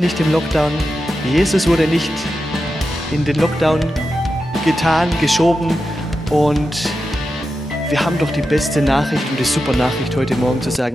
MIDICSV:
0, 0, Header, 1, 5, 480
1, 0, Start_track
1, 0, Tempo, 577478
1, 419, Time_signature, 4, 2, 24, 8
1, 8943, End_track
2, 0, Start_track
2, 0, Title_t, "Lead electric guitar"
2, 0, Program_c, 0, 29
2, 2820, Note_on_c, 0, 67, 74
2, 2935, Note_off_c, 0, 67, 0
2, 2948, Note_on_c, 0, 69, 68
2, 3059, Note_off_c, 0, 69, 0
2, 3066, Note_on_c, 0, 74, 79
2, 3293, Note_off_c, 0, 74, 0
2, 3300, Note_on_c, 0, 76, 84
2, 3414, Note_off_c, 0, 76, 0
2, 3418, Note_on_c, 0, 79, 73
2, 3649, Note_off_c, 0, 79, 0
2, 3664, Note_on_c, 0, 81, 90
2, 4008, Note_off_c, 0, 81, 0
2, 4019, Note_on_c, 0, 81, 83
2, 4947, Note_off_c, 0, 81, 0
2, 6409, Note_on_c, 0, 76, 96
2, 6540, Note_off_c, 0, 76, 0
2, 6540, Note_on_c, 0, 74, 78
2, 6650, Note_off_c, 0, 74, 0
2, 6650, Note_on_c, 0, 72, 92
2, 6766, Note_on_c, 0, 76, 93
2, 6768, Note_off_c, 0, 72, 0
2, 6886, Note_off_c, 0, 76, 0
2, 6895, Note_on_c, 0, 74, 83
2, 7009, Note_off_c, 0, 74, 0
2, 7013, Note_on_c, 0, 72, 84
2, 7130, Note_off_c, 0, 72, 0
2, 7138, Note_on_c, 0, 76, 102
2, 7252, Note_off_c, 0, 76, 0
2, 7252, Note_on_c, 0, 74, 90
2, 7370, Note_off_c, 0, 74, 0
2, 7375, Note_on_c, 0, 72, 81
2, 7608, Note_off_c, 0, 72, 0
2, 7616, Note_on_c, 0, 69, 89
2, 8943, Note_off_c, 0, 69, 0
2, 8943, End_track
3, 0, Start_track
3, 0, Title_t, "Overdriven electric guitar"
3, 0, Program_c, 1, 29
3, 0, Note_on_c, 1, 50, 83
3, 0, Note_on_c, 1, 57, 86
3, 0, Note_on_c, 1, 62, 74
3, 182, Note_off_c, 1, 50, 0
3, 184, Note_off_c, 1, 57, 0
3, 188, Note_off_c, 1, 62, 0
3, 192, Note_on_c, 1, 50, 86
3, 194, Note_on_c, 1, 57, 80
3, 198, Note_on_c, 1, 62, 84
3, 418, Note_off_c, 1, 50, 0
3, 422, Note_off_c, 1, 57, 0
3, 423, Note_off_c, 1, 62, 0
3, 428, Note_on_c, 1, 50, 86
3, 432, Note_on_c, 1, 57, 97
3, 433, Note_on_c, 1, 62, 92
3, 657, Note_off_c, 1, 50, 0
3, 660, Note_off_c, 1, 57, 0
3, 664, Note_off_c, 1, 62, 0
3, 667, Note_on_c, 1, 50, 86
3, 670, Note_on_c, 1, 57, 88
3, 674, Note_on_c, 1, 62, 94
3, 901, Note_off_c, 1, 50, 0
3, 905, Note_off_c, 1, 62, 0
3, 906, Note_off_c, 1, 57, 0
3, 911, Note_on_c, 1, 50, 79
3, 915, Note_on_c, 1, 62, 97
3, 916, Note_on_c, 1, 57, 85
3, 1141, Note_off_c, 1, 50, 0
3, 1148, Note_off_c, 1, 57, 0
3, 1149, Note_off_c, 1, 62, 0
3, 1151, Note_on_c, 1, 50, 84
3, 1158, Note_on_c, 1, 57, 86
3, 1159, Note_on_c, 1, 62, 96
3, 1375, Note_off_c, 1, 50, 0
3, 1383, Note_off_c, 1, 57, 0
3, 1385, Note_on_c, 1, 50, 77
3, 1386, Note_off_c, 1, 62, 0
3, 1393, Note_on_c, 1, 57, 80
3, 1396, Note_on_c, 1, 62, 80
3, 1619, Note_off_c, 1, 50, 0
3, 1624, Note_off_c, 1, 57, 0
3, 1629, Note_off_c, 1, 62, 0
3, 1629, Note_on_c, 1, 50, 94
3, 1634, Note_on_c, 1, 57, 89
3, 1639, Note_on_c, 1, 62, 96
3, 1852, Note_off_c, 1, 50, 0
3, 1858, Note_off_c, 1, 57, 0
3, 1859, Note_off_c, 1, 62, 0
3, 1862, Note_on_c, 1, 50, 76
3, 1868, Note_on_c, 1, 57, 81
3, 1869, Note_on_c, 1, 62, 81
3, 2091, Note_off_c, 1, 50, 0
3, 2094, Note_off_c, 1, 57, 0
3, 2101, Note_on_c, 1, 50, 77
3, 2102, Note_off_c, 1, 62, 0
3, 2104, Note_on_c, 1, 57, 80
3, 2112, Note_on_c, 1, 62, 91
3, 2324, Note_off_c, 1, 50, 0
3, 2326, Note_off_c, 1, 57, 0
3, 2328, Note_on_c, 1, 40, 71
3, 2330, Note_off_c, 1, 62, 0
3, 2335, Note_on_c, 1, 47, 81
3, 2338, Note_on_c, 1, 52, 83
3, 2558, Note_off_c, 1, 40, 0
3, 2561, Note_off_c, 1, 47, 0
3, 2563, Note_off_c, 1, 52, 0
3, 2577, Note_on_c, 1, 40, 75
3, 2579, Note_on_c, 1, 47, 83
3, 2792, Note_off_c, 1, 40, 0
3, 2793, Note_off_c, 1, 47, 0
3, 2809, Note_on_c, 1, 40, 75
3, 2811, Note_on_c, 1, 47, 73
3, 3028, Note_off_c, 1, 40, 0
3, 3029, Note_off_c, 1, 47, 0
3, 3050, Note_on_c, 1, 40, 65
3, 3053, Note_on_c, 1, 47, 68
3, 3269, Note_off_c, 1, 40, 0
3, 3270, Note_off_c, 1, 47, 0
3, 3298, Note_on_c, 1, 40, 77
3, 3299, Note_on_c, 1, 47, 68
3, 3513, Note_off_c, 1, 40, 0
3, 3513, Note_off_c, 1, 47, 0
3, 3543, Note_on_c, 1, 40, 72
3, 3546, Note_on_c, 1, 47, 73
3, 3755, Note_off_c, 1, 40, 0
3, 3757, Note_off_c, 1, 47, 0
3, 3777, Note_on_c, 1, 40, 78
3, 3781, Note_on_c, 1, 52, 83
3, 3782, Note_on_c, 1, 47, 78
3, 4001, Note_off_c, 1, 40, 0
3, 4003, Note_off_c, 1, 52, 0
3, 4004, Note_off_c, 1, 47, 0
3, 4015, Note_on_c, 1, 40, 82
3, 4022, Note_on_c, 1, 47, 85
3, 4022, Note_on_c, 1, 52, 92
3, 4240, Note_off_c, 1, 40, 0
3, 4244, Note_off_c, 1, 47, 0
3, 4244, Note_off_c, 1, 52, 0
3, 4254, Note_on_c, 1, 45, 75
3, 4255, Note_on_c, 1, 52, 93
3, 4256, Note_on_c, 1, 57, 85
3, 4480, Note_off_c, 1, 45, 0
3, 4480, Note_off_c, 1, 52, 0
3, 4481, Note_off_c, 1, 57, 0
3, 4499, Note_on_c, 1, 45, 66
3, 4499, Note_on_c, 1, 52, 68
3, 4712, Note_off_c, 1, 45, 0
3, 4712, Note_off_c, 1, 52, 0
3, 4730, Note_on_c, 1, 45, 75
3, 4732, Note_on_c, 1, 52, 76
3, 4947, Note_off_c, 1, 45, 0
3, 4949, Note_off_c, 1, 52, 0
3, 4968, Note_on_c, 1, 45, 65
3, 4977, Note_on_c, 1, 52, 79
3, 5187, Note_off_c, 1, 45, 0
3, 5191, Note_off_c, 1, 52, 0
3, 5206, Note_on_c, 1, 45, 69
3, 5207, Note_on_c, 1, 52, 86
3, 5426, Note_off_c, 1, 45, 0
3, 5426, Note_off_c, 1, 52, 0
3, 5446, Note_on_c, 1, 45, 68
3, 5447, Note_on_c, 1, 52, 79
3, 5666, Note_off_c, 1, 45, 0
3, 5666, Note_off_c, 1, 52, 0
3, 5691, Note_on_c, 1, 45, 85
3, 5691, Note_on_c, 1, 52, 93
3, 5696, Note_on_c, 1, 57, 84
3, 5918, Note_off_c, 1, 45, 0
3, 5918, Note_off_c, 1, 52, 0
3, 5920, Note_off_c, 1, 57, 0
3, 5935, Note_on_c, 1, 50, 76
3, 5940, Note_on_c, 1, 57, 87
3, 5940, Note_on_c, 1, 62, 99
3, 6156, Note_off_c, 1, 50, 0
3, 6162, Note_off_c, 1, 57, 0
3, 6162, Note_off_c, 1, 62, 0
3, 6166, Note_on_c, 1, 50, 74
3, 6171, Note_on_c, 1, 57, 87
3, 6386, Note_off_c, 1, 50, 0
3, 6388, Note_off_c, 1, 57, 0
3, 6405, Note_on_c, 1, 50, 69
3, 6409, Note_on_c, 1, 57, 77
3, 6625, Note_off_c, 1, 50, 0
3, 6627, Note_off_c, 1, 57, 0
3, 6646, Note_on_c, 1, 50, 75
3, 6651, Note_on_c, 1, 57, 78
3, 6866, Note_off_c, 1, 50, 0
3, 6868, Note_off_c, 1, 57, 0
3, 6887, Note_on_c, 1, 50, 60
3, 6888, Note_on_c, 1, 57, 76
3, 7106, Note_off_c, 1, 50, 0
3, 7107, Note_off_c, 1, 57, 0
3, 7117, Note_on_c, 1, 50, 69
3, 7125, Note_on_c, 1, 57, 72
3, 7342, Note_off_c, 1, 50, 0
3, 7346, Note_off_c, 1, 57, 0
3, 7368, Note_on_c, 1, 50, 69
3, 7373, Note_on_c, 1, 57, 79
3, 7588, Note_off_c, 1, 50, 0
3, 7590, Note_off_c, 1, 57, 0
3, 7604, Note_on_c, 1, 50, 74
3, 7608, Note_on_c, 1, 57, 77
3, 7609, Note_on_c, 1, 62, 86
3, 7835, Note_off_c, 1, 50, 0
3, 7837, Note_off_c, 1, 57, 0
3, 7838, Note_off_c, 1, 62, 0
3, 7851, Note_on_c, 1, 50, 90
3, 7857, Note_on_c, 1, 57, 89
3, 7858, Note_on_c, 1, 62, 86
3, 8079, Note_off_c, 1, 50, 0
3, 8082, Note_off_c, 1, 57, 0
3, 8083, Note_off_c, 1, 62, 0
3, 8098, Note_on_c, 1, 45, 80
3, 8098, Note_on_c, 1, 52, 86
3, 8103, Note_on_c, 1, 57, 85
3, 8323, Note_off_c, 1, 45, 0
3, 8323, Note_off_c, 1, 52, 0
3, 8325, Note_off_c, 1, 57, 0
3, 8332, Note_on_c, 1, 45, 77
3, 8336, Note_on_c, 1, 52, 71
3, 8551, Note_off_c, 1, 45, 0
3, 8553, Note_off_c, 1, 52, 0
3, 8580, Note_on_c, 1, 45, 72
3, 8580, Note_on_c, 1, 52, 85
3, 8795, Note_off_c, 1, 45, 0
3, 8795, Note_off_c, 1, 52, 0
3, 8817, Note_on_c, 1, 45, 67
3, 8818, Note_on_c, 1, 52, 66
3, 8943, Note_off_c, 1, 45, 0
3, 8943, Note_off_c, 1, 52, 0
3, 8943, End_track
4, 0, Start_track
4, 0, Title_t, "Picked electric bass"
4, 0, Program_c, 2, 34
4, 0, Note_on_c, 2, 38, 88
4, 141, Note_off_c, 2, 38, 0
4, 183, Note_on_c, 2, 38, 87
4, 381, Note_off_c, 2, 38, 0
4, 424, Note_on_c, 2, 38, 90
4, 622, Note_off_c, 2, 38, 0
4, 665, Note_on_c, 2, 38, 87
4, 862, Note_off_c, 2, 38, 0
4, 899, Note_on_c, 2, 38, 81
4, 1298, Note_off_c, 2, 38, 0
4, 1386, Note_on_c, 2, 38, 85
4, 1582, Note_off_c, 2, 38, 0
4, 1619, Note_on_c, 2, 38, 76
4, 1818, Note_off_c, 2, 38, 0
4, 1863, Note_on_c, 2, 38, 87
4, 2060, Note_off_c, 2, 38, 0
4, 2095, Note_on_c, 2, 39, 75
4, 2296, Note_off_c, 2, 39, 0
4, 2337, Note_on_c, 2, 28, 76
4, 2521, Note_off_c, 2, 28, 0
4, 2570, Note_on_c, 2, 28, 73
4, 2757, Note_off_c, 2, 28, 0
4, 2815, Note_on_c, 2, 28, 90
4, 3184, Note_off_c, 2, 28, 0
4, 3292, Note_on_c, 2, 28, 99
4, 3662, Note_off_c, 2, 28, 0
4, 3767, Note_on_c, 2, 38, 83
4, 3955, Note_off_c, 2, 38, 0
4, 4003, Note_on_c, 2, 28, 85
4, 4192, Note_off_c, 2, 28, 0
4, 4254, Note_on_c, 2, 33, 82
4, 4438, Note_off_c, 2, 33, 0
4, 4485, Note_on_c, 2, 33, 80
4, 4673, Note_off_c, 2, 33, 0
4, 4726, Note_on_c, 2, 33, 94
4, 4913, Note_off_c, 2, 33, 0
4, 4968, Note_on_c, 2, 33, 90
4, 5155, Note_off_c, 2, 33, 0
4, 5213, Note_on_c, 2, 33, 98
4, 5398, Note_off_c, 2, 33, 0
4, 5455, Note_on_c, 2, 33, 87
4, 5639, Note_off_c, 2, 33, 0
4, 5691, Note_on_c, 2, 33, 85
4, 5877, Note_off_c, 2, 33, 0
4, 5933, Note_on_c, 2, 38, 85
4, 6118, Note_off_c, 2, 38, 0
4, 6172, Note_on_c, 2, 38, 92
4, 6358, Note_off_c, 2, 38, 0
4, 6407, Note_on_c, 2, 38, 72
4, 6594, Note_off_c, 2, 38, 0
4, 6652, Note_on_c, 2, 38, 89
4, 7022, Note_off_c, 2, 38, 0
4, 7131, Note_on_c, 2, 38, 90
4, 7502, Note_off_c, 2, 38, 0
4, 7609, Note_on_c, 2, 48, 86
4, 7796, Note_off_c, 2, 48, 0
4, 7845, Note_on_c, 2, 38, 90
4, 8034, Note_off_c, 2, 38, 0
4, 8094, Note_on_c, 2, 33, 77
4, 8280, Note_off_c, 2, 33, 0
4, 8335, Note_on_c, 2, 33, 79
4, 8521, Note_off_c, 2, 33, 0
4, 8576, Note_on_c, 2, 33, 86
4, 8762, Note_off_c, 2, 33, 0
4, 8818, Note_on_c, 2, 33, 75
4, 8943, Note_off_c, 2, 33, 0
4, 8943, End_track
5, 0, Start_track
5, 0, Title_t, "Drums"
5, 188, Note_on_c, 9, 46, 52
5, 271, Note_off_c, 9, 46, 0
5, 423, Note_on_c, 9, 46, 57
5, 425, Note_on_c, 9, 36, 103
5, 507, Note_off_c, 9, 46, 0
5, 508, Note_off_c, 9, 36, 0
5, 665, Note_on_c, 9, 36, 90
5, 665, Note_on_c, 9, 46, 55
5, 748, Note_off_c, 9, 36, 0
5, 748, Note_off_c, 9, 46, 0
5, 897, Note_on_c, 9, 46, 63
5, 904, Note_on_c, 9, 38, 95
5, 980, Note_off_c, 9, 46, 0
5, 987, Note_off_c, 9, 38, 0
5, 1145, Note_on_c, 9, 36, 77
5, 1147, Note_on_c, 9, 46, 53
5, 1228, Note_off_c, 9, 36, 0
5, 1230, Note_off_c, 9, 46, 0
5, 1384, Note_on_c, 9, 36, 82
5, 1384, Note_on_c, 9, 46, 74
5, 1467, Note_off_c, 9, 36, 0
5, 1467, Note_off_c, 9, 46, 0
5, 1620, Note_on_c, 9, 46, 57
5, 1703, Note_off_c, 9, 46, 0
5, 1872, Note_on_c, 9, 38, 54
5, 1955, Note_off_c, 9, 38, 0
5, 2108, Note_on_c, 9, 38, 73
5, 2192, Note_off_c, 9, 38, 0
5, 2222, Note_on_c, 9, 43, 74
5, 2305, Note_off_c, 9, 43, 0
5, 2336, Note_on_c, 9, 49, 104
5, 2337, Note_on_c, 9, 36, 95
5, 2420, Note_off_c, 9, 36, 0
5, 2420, Note_off_c, 9, 49, 0
5, 2812, Note_on_c, 9, 46, 52
5, 2819, Note_on_c, 9, 38, 95
5, 2895, Note_off_c, 9, 46, 0
5, 2902, Note_off_c, 9, 38, 0
5, 3174, Note_on_c, 9, 36, 84
5, 3257, Note_off_c, 9, 36, 0
5, 3293, Note_on_c, 9, 36, 86
5, 3294, Note_on_c, 9, 46, 49
5, 3376, Note_off_c, 9, 36, 0
5, 3377, Note_off_c, 9, 46, 0
5, 3535, Note_on_c, 9, 36, 79
5, 3618, Note_off_c, 9, 36, 0
5, 3778, Note_on_c, 9, 46, 53
5, 3785, Note_on_c, 9, 38, 98
5, 3861, Note_off_c, 9, 46, 0
5, 3868, Note_off_c, 9, 38, 0
5, 4254, Note_on_c, 9, 36, 93
5, 4255, Note_on_c, 9, 46, 48
5, 4338, Note_off_c, 9, 36, 0
5, 4339, Note_off_c, 9, 46, 0
5, 4734, Note_on_c, 9, 46, 53
5, 4741, Note_on_c, 9, 38, 101
5, 4817, Note_off_c, 9, 46, 0
5, 4824, Note_off_c, 9, 38, 0
5, 4985, Note_on_c, 9, 38, 28
5, 5068, Note_off_c, 9, 38, 0
5, 5094, Note_on_c, 9, 36, 86
5, 5178, Note_off_c, 9, 36, 0
5, 5214, Note_on_c, 9, 36, 91
5, 5216, Note_on_c, 9, 46, 51
5, 5297, Note_off_c, 9, 36, 0
5, 5299, Note_off_c, 9, 46, 0
5, 5454, Note_on_c, 9, 36, 81
5, 5537, Note_off_c, 9, 36, 0
5, 5690, Note_on_c, 9, 46, 55
5, 5697, Note_on_c, 9, 38, 100
5, 5773, Note_off_c, 9, 46, 0
5, 5780, Note_off_c, 9, 38, 0
5, 5931, Note_on_c, 9, 36, 106
5, 6014, Note_off_c, 9, 36, 0
5, 6177, Note_on_c, 9, 46, 48
5, 6260, Note_off_c, 9, 46, 0
5, 6648, Note_on_c, 9, 46, 55
5, 6655, Note_on_c, 9, 38, 96
5, 6732, Note_off_c, 9, 46, 0
5, 6738, Note_off_c, 9, 38, 0
5, 7011, Note_on_c, 9, 36, 82
5, 7094, Note_off_c, 9, 36, 0
5, 7131, Note_on_c, 9, 36, 91
5, 7131, Note_on_c, 9, 46, 57
5, 7214, Note_off_c, 9, 36, 0
5, 7214, Note_off_c, 9, 46, 0
5, 7371, Note_on_c, 9, 36, 86
5, 7455, Note_off_c, 9, 36, 0
5, 7613, Note_on_c, 9, 46, 51
5, 7620, Note_on_c, 9, 38, 97
5, 7696, Note_off_c, 9, 46, 0
5, 7703, Note_off_c, 9, 38, 0
5, 8092, Note_on_c, 9, 46, 46
5, 8093, Note_on_c, 9, 36, 96
5, 8176, Note_off_c, 9, 36, 0
5, 8176, Note_off_c, 9, 46, 0
5, 8569, Note_on_c, 9, 46, 47
5, 8576, Note_on_c, 9, 38, 101
5, 8652, Note_off_c, 9, 46, 0
5, 8659, Note_off_c, 9, 38, 0
5, 8943, End_track
0, 0, End_of_file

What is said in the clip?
nicht im Lockdown. Jesus wurde nicht in den Lockdown getan, geschoben. Und wir haben doch die beste Nachricht und die super Nachricht heute Morgen zu sagen,